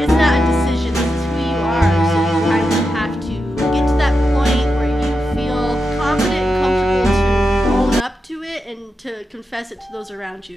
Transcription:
Already playing: D4
0.07 C#2 E3 G3 B3 D#4 E4, brush sweep, snare
0.94 E3, snare, hi-hat pedal
1.81 F#2, brush sweep, snare
2.40 A3 A#3 D4
2.45 E4
2.70 snare, hi-hat pedal
2.99 E2
3.28 A#1
3.57 B1 A3 C#4, brush sweep, snare
3.61 D3 D4 F#4
4.45 snare, hi-hat pedal
5.02 snare
5.32 F#1 D3, brush sweep
6.18 snare, hi-hat pedal
6.22 F#3
7.04 E1 G3, brush sweep, snare
7.64 G3 B3 D4 F#4
7.92 G3, snare, hi-hat pedal

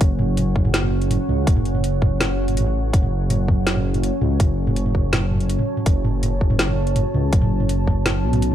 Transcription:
Already playing: F#3 C#4 C#5 F#5
0.01 F#1, kick, closed hi-hat
0.19 mid tom
0.37 closed hi-hat, mid tom
0.56 kick
0.65 mid tom
0.74 snare, closed hi-hat
0.83 mid tom
1.02 closed hi-hat
1.11 closed hi-hat, mid tom
1.29 C#2, mid tom
1.47 F#1, kick, closed hi-hat
1.56 mid tom
1.65 closed hi-hat
1.75 mid tom
1.84 closed hi-hat
2.02 kick, mid tom
2.21 snare, closed hi-hat, mid tom
2.48 closed hi-hat, mid tom
2.54 A1, closed hi-hat, mid tom
2.60 mid tom
2.66 mid tom
2.75 A1
2.93 F#1, kick, closed hi-hat
3.03 mid tom
3.30 closed hi-hat, mid tom
3.48 kick, mid tom
3.67 snare, closed hi-hat
3.76 A5, mid tom
3.94 closed hi-hat, mid tom
4.03 closed hi-hat
4.21 C#2, mid tom
4.40 F#1, kick, closed hi-hat, mid tom
4.67 mid tom
4.76 closed hi-hat
4.86 mid tom
4.90 mid tom
4.95 kick, mid tom
4.99 mid tom
5.13 snare, closed hi-hat, mid tom
5.31 mid tom
5.34 mid tom
5.37 closed hi-hat, mid tom
5.40 mid tom
5.44 mid tom
5.47 closed hi-hat, mid tom
5.59 mid tom
5.77 mid tom
5.86 F#1, kick, closed hi-hat
6.04 mid tom
6.23 closed hi-hat, mid tom
6.41 kick
6.50 mid tom
6.59 snare, closed hi-hat
6.68 mid tom
6.87 closed hi-hat
6.96 closed hi-hat, mid tom
7.14 C#2, mid tom
7.33 F#1, kick, closed hi-hat
7.42 mid tom
7.60 mid tom
7.69 closed hi-hat
7.87 kick, mid tom
8.06 snare, closed hi-hat, mid tom
8.24 B1
8.33 closed hi-hat, mid tom
8.42 closed hi-hat

